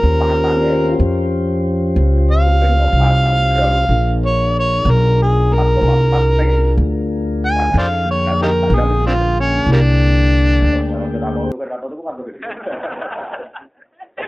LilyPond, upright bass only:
\new Staff \with { instrumentName = "Upright bass" } { \clef bass \time 12/8 \key bes \mixolydian \tempo 4. = 62 ees,4. f,4. des,4. c,4. | bes,,4. ces,4. c,4. d,4. | f,4. bes,,4. c,4. d,4. | }